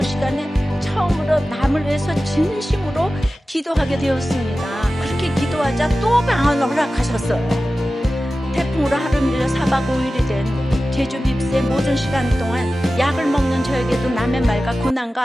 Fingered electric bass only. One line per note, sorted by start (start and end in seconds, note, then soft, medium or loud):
0.00 0.30 G1 medium
0.56 0.76 G1 medium
0.81 1.44 G1 medium
1.64 2.46 G1 medium
2.70 2.91 G1 medium
2.96 3.17 G1 medium
3.77 4.60 F1 medium
4.83 5.04 F1 medium
5.10 5.52 F1 medium
5.64 6.47 A#1 medium
6.98 7.19 A#1 loud
7.24 7.86 A#1 medium
8.05 8.87 C2 medium
9.13 9.33 C2 medium
9.38 10.00 C2 medium
10.19 11.01 C2 medium
11.25 11.46 C2 loud
11.51 11.72 C2 medium
11.79 12.03 A1 medium
12.05 12.29 G1 medium
12.32 13.14 F2 loud
13.38 13.59 F2 loud
13.65 14.06 B1 medium
14.19 14.90 A#1 loud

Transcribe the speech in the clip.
시간에 처음으로 남을 위해서 진심으로 기도하게 되었습니다. 그렇게 기도하자 또 방언을 허락하셨어요. 태풍으로 하루 밀려 4박 5일이 된 제주 빕스의 모든 시간 동안 약을 먹는 저에게도 남의 말과 고난과